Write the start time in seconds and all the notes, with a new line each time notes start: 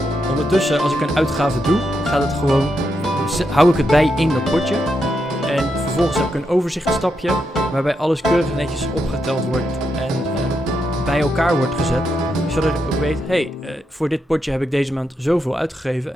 Already playing: A1 A2 A3 C4 F4 E5
0.10 A4 C5 D5, pandeiro
0.23 A3 C4 F4 A4 C5 D5, pandeiro
0.36 D2 A4 C5 D5, pandeiro
0.52 D3 A3 C4 F4 A4 C5 D5, pandeiro
0.67 pandeiro
0.79 F4 A4 C5 D5, pandeiro
0.92 A3 C4 F4 A4 C5 D5, pandeiro
1.08 D2 A2 E4, pandeiro
1.23 A3 C4 A4 C5 D5, pandeiro
1.36 F4 A4 C5 D5, pandeiro
1.49 G#1 A4 C5 D5, pandeiro
1.64 G1 G2 F3 B3 D4 G4 B4 D5, pandeiro
1.68 F5
1.80 G4 B4 F5, pandeiro
1.92 pandeiro
2.05 D2 F3 B3 D4 G4 B4 F5, pandeiro
2.21 D2 D3, pandeiro
2.35 G4 B4 F5, pandeiro
2.47 F3 B3 D4 G4 B4 D5 F5, pandeiro
2.60 G1 G4 B4 F5, pandeiro
2.77 G2 F3 B3 D4 G4 B4 F5, pandeiro
2.91 pandeiro
3.04 F3 B3 D4 G4 B4 F5, pandeiro
3.16 D4 G4 B4 F5, pandeiro
3.33 G1 D3, pandeiro
3.48 F3 B3 D4 G4 B4 F5, pandeiro
3.60 D4 G4 B4 F5, pandeiro
3.74 G1 G3 A3 E4 G4 B4 F5, pandeiro
3.89 C2 C3 C4 E4 A4 C5 E5, pandeiro
4.06 A4 C5 E5, pandeiro
4.17 pandeiro
4.30 G2 G3 A3 E4 A4 C5 E5, pandeiro
4.46 G2 D5, pandeiro
4.61 A4 C5 E5, pandeiro
4.73 G3 A3 E4 A4 C5 E5, pandeiro
4.86 C2 A4 C5 E5, pandeiro
5.01 C3 G3 A3 E4 A4 B4 C5 E5, pandeiro
5.17 pandeiro
5.30 G3 A3 E4 A4 C5 E5, pandeiro
5.43 E4 A4 C5 D5 E5, pandeiro
5.58 C2 G2 E5, pandeiro
5.74 G3 A3 E4 A4 C5 E5, pandeiro
5.85 E4 A4 C5 E5, pandeiro
5.99 C2 G3 A3 E4 A4 C5 D5 E5, pandeiro
6.14 C2 G3 A3 C4 G4 A4 C5 E5, pandeiro
6.85 C2 G3 A3 C4 G4 A4 C5 E5, pandeiro
7.27 C2 G3 A3 C4 G4 A4 C5 E5, pandeiro
7.55 C2 G3 A3 C4 G4 A4 C5 E5, pandeiro
8.24 C2 G3 A3 C4 G4 A4 C5 E5, pandeiro
8.40 C2 C3 G3 A3 E4 A4 C5 E5, pandeiro
8.55 A4 C5 E5, pandeiro
8.68 pandeiro
8.80 G3 A3 E4 A4 C5 E5, pandeiro
8.97 C2 G2 C4, pandeiro
9.11 A4 C5 E5, pandeiro
9.24 E4 A4 C5 E5, pandeiro
9.37 G3 A3 E4 A4 C5 E5, pandeiro
9.53 C2 C3 G3 A3 C4 E4 A4 C5 E5, pandeiro
9.69 pandeiro
9.81 G3 A3 E4 A4 C5 E5, pandeiro
9.94 E4 A4 C5 E5, pandeiro
10.09 G2 C3 G3 A3 E4, pandeiro
10.25 G2 A4 C5 E5, pandeiro
10.36 C2 E4 A4 C5 E5, pandeiro
10.49 A4 C5 E5, pandeiro
10.66 B1 B2 F3 A3 D4 F4 A4 B4 D5, pandeiro
10.81 A4 B4 D5, pandeiro
10.93 pandeiro
11.06 F3 A3 D4 F4 A4 B4 D5, pandeiro
11.22 B1 B2 G4, pandeiro
11.36 A4 B4 D5, pandeiro
11.48 F4 A4 B4 D5, pandeiro
11.62 B3 D4 G#4 A4 B4 D5, pandeiro
11.78 E2 E3 E4 G#4 B4 D5, pandeiro
11.93 pandeiro
12.05 B3 D4 E4 G#4 B4 D5, pandeiro
12.19 E4 G#4 B4 D5, pandeiro
12.34 B2 E3 B3 D4 G#4, pandeiro
12.49 B1 G#4 B4 D5, pandeiro
12.61 B1 E4 G#4 B4 D5, pandeiro
12.75 G#4 B4 D5, pandeiro
12.90 C2 C3 A3 E4 A4 C5 E5, pandeiro
12.94 G4